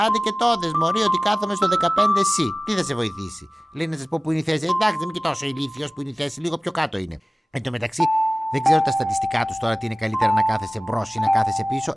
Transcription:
0.08 C6
0.74 D6
1.07 C6
1.62 E6
1.98 D6
4.69 C6
8.00 A5
8.66 G5
10.14 C6
10.21 A5
11.18 A5
11.27 G5

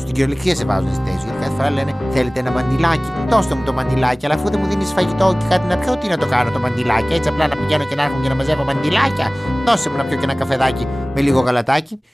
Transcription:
Already playing: C2 C3 E3 B3 C4 G4
0.56 C2 C3 D#3 G3 C4 G4
0.84 C4
1.27 G1 G2 D#3 G3 C4
1.31 G4
2.00 C2 C3 D#3 G3 C4 G4
2.45 C2 C3 D#3 G#3 C4 F#4
3.14 C2 C3 D#3 G#3 C4
3.18 F#4
3.27 D#4
3.84 C2 C3 D#3 G#3 C4 F#4
4.30 D2 D3 A3 C4 F#4
4.54 D4
4.99 A1 A2 D3 A3 C4
5.03 F#4
5.71 D2 D3 A3 C4 F#4
6.16 G1 G2 D3 G3 B3 G4 B4
6.87 D2 D3 G3 B3 G4
7.57 G1 G2 D3 G3 B3 G4
8.02 C2 C3 D#3 C4 D4
8.07 G4
8.73 G1 G2 D#3 C4 D4 G4
9.44 C2 C3 D#3 C4 D4 G4
9.68 D#2
9.74 D2
9.79 D#2
9.85 E2
9.90 F2 D#3 F3 G#3 C4
9.94 F4
10.17 F4
10.60 C2 C3 D#3 G#3 C4 F4
11.29 F2 D#3 F3 G#3 C4 F4

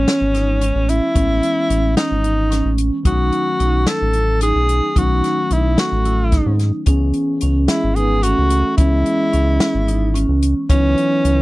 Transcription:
Already playing: E3 G#3 B3 C#4
0.08 snare, closed hi-hat
0.21 G#1
0.34 D#4, snare, closed hi-hat
0.61 C#4, closed hi-hat
0.75 A1
0.89 E4, closed hi-hat
1.14 A1 E3 G#3 B3 C#4, kick, closed hi-hat
1.43 closed hi-hat
1.69 A1 C#4, closed hi-hat
1.97 D#4, snare, closed hi-hat
2.11 G#1
2.24 D#4, closed hi-hat
2.51 C#4, snare, closed hi-hat
2.65 A1
2.78 closed hi-hat
3.03 B1 D#3 F#3 A3 D#4 F#4, kick, closed hi-hat
3.07 C#4
3.32 closed hi-hat
3.59 B1 D#4, closed hi-hat
3.87 A4, snare, closed hi-hat
4.02 A1
4.13 E4, closed hi-hat
4.41 D#4 G#4, closed hi-hat
4.55 B1
4.69 closed hi-hat
4.96 B1 D#3 F#3 A3 C#4 D#4 F#4, kick, closed hi-hat
5.24 snare, closed hi-hat
5.51 B1 D#4 E4, closed hi-hat
5.78 A3 F#4, snare, closed hi-hat
5.92 A1
6.05 E4, closed hi-hat
6.32 D#4, kick, snare, closed hi-hat
6.46 G#2
6.59 snare, closed hi-hat
6.86 C#2 E3 B3 C#4 G#4, kick, closed hi-hat
7.14 closed hi-hat
7.41 C#2 C#4, closed hi-hat
7.68 G#3 E4, snare, closed hi-hat
7.84 G#1
7.95 B3 D#4 G#4, closed hi-hat
8.22 A3 C#4 F#4, closed hi-hat
8.38 C#2
8.50 closed hi-hat
8.77 C#2 E3 G#3 B3 C#4 E4, kick, closed hi-hat
9.06 closed hi-hat
9.33 C#2 C#4, closed hi-hat
9.60 snare, closed hi-hat
9.75 G#1
9.88 D#4, closed hi-hat
10.14 C#4, closed hi-hat
10.29 C#2
10.43 closed hi-hat
10.69 C#2 E3 F#3 B3 C#4 D#4, kick, closed hi-hat
10.98 closed hi-hat
11.24 C#2 C#4, closed hi-hat

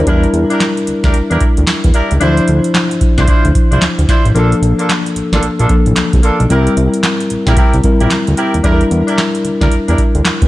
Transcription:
0.07 E2 G3 D4 E4 G4 A#4, kick, closed hi-hat
0.23 closed hi-hat
0.33 E2, closed hi-hat
0.50 D4 E4 G4 A#4, closed hi-hat
0.60 snare, clap, closed hi-hat
0.77 closed hi-hat
0.87 D2, closed hi-hat
1.04 D2 D4 E4 G4 A#4, kick, snare, closed hi-hat
1.14 E2, closed hi-hat
1.31 E2 D4 E4 G4 A#4, closed hi-hat
1.41 kick, closed hi-hat
1.57 D2, closed hi-hat
1.67 E2, snare, clap, closed hi-hat
1.84 E2, kick, closed hi-hat
1.94 D4 E4 G4 A#4, closed hi-hat
2.11 C#2, closed hi-hat
2.21 D2 E3 D4 E4 F4 C5, closed hi-hat
2.27 F3
2.37 closed hi-hat
2.48 D2, closed hi-hat
2.64 closed hi-hat
2.75 snare, clap, closed hi-hat
2.91 closed hi-hat
3.01 C2, kick, closed hi-hat
3.18 C2 D4 E4 F4 C5, kick, snare, closed hi-hat
3.28 D2 D4 E4 F4 C5, kick, closed hi-hat
3.45 D2, closed hi-hat
3.55 kick, closed hi-hat
3.72 C2 D4 E4 F4 C5, closed hi-hat
3.82 D2, snare, clap, closed hi-hat
3.99 D2, closed hi-hat
4.08 D4 E4 F4 C5, kick, snare, closed hi-hat
4.25 A1, closed hi-hat
4.34 A#1 F3 A#3 D4 F4 A4, closed hi-hat
4.52 closed hi-hat
4.62 A#1, closed hi-hat
4.79 A#3 D4 F4 A4, closed hi-hat
4.90 snare, clap, closed hi-hat
5.06 closed hi-hat
5.16 A1, closed hi-hat
5.32 A1 A#3 D4 F4 A4, snare, closed hi-hat
5.43 A#1, closed hi-hat
5.59 A#1 A#3 D4 F4 A4, closed hi-hat
5.69 F3 A#3 D4 A4, kick, closed hi-hat
5.86 A1, closed hi-hat
5.96 C2, snare, clap, closed hi-hat
6.13 C2, kick, closed hi-hat
6.23 A#3 D4 F4 A4, closed hi-hat
6.40 B1, closed hi-hat
6.50 C2 G3 C4 E4 G4 A#4, closed hi-hat
6.67 closed hi-hat
6.77 C2, closed hi-hat
6.94 closed hi-hat
7.03 snare, clap, closed hi-hat
7.20 closed hi-hat
7.30 A#1, closed hi-hat
7.47 A#1 C4 E4 G4 A#4, kick, snare, closed hi-hat
7.57 C2 C4 E4 G4 A#4, kick, closed hi-hat
7.73 C2, closed hi-hat
7.84 G3 C4 E4 A#4, kick, closed hi-hat
8.00 A#1 C4 E4 G4 A#4, closed hi-hat
8.10 D2, snare, clap, closed hi-hat
8.27 D2, closed hi-hat
8.37 C4 E4 G4 A#4, closed hi-hat
8.54 D#2, closed hi-hat
8.64 E2 G3 D4 E4 G4 A4 A#4, kick, closed hi-hat
8.73 A#4
8.81 closed hi-hat
8.91 E2, closed hi-hat
9.08 D4 E4 G4 A#4, closed hi-hat
9.18 snare, clap, closed hi-hat
9.35 closed hi-hat
9.45 D2, closed hi-hat
9.61 D2 D4 E4 G4 A#4, kick, snare, closed hi-hat
9.72 E2, closed hi-hat
9.88 E2 D4 E4 G4 A#4, closed hi-hat
9.98 kick, closed hi-hat
10.15 D2, closed hi-hat
10.25 E2, snare, clap, closed hi-hat
10.42 E2, kick, closed hi-hat

